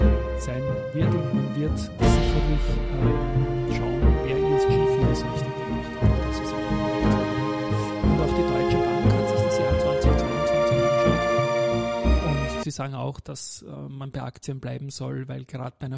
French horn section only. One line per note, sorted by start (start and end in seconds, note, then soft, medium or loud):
0.68 0.80 F3 medium
0.68 0.80 C4 medium
1.02 1.98 D#4 medium
1.67 1.79 F3 medium
1.67 1.79 C4 medium
2.01 3.98 F4 loud
4.02 5.01 G4 loud
5.03 5.36 D#4 medium
6.04 8.00 D#4 loud
8.03 9.02 F4 loud
9.04 10.02 C5 loud
10.04 12.05 D5 loud
12.04 12.63 D#5 loud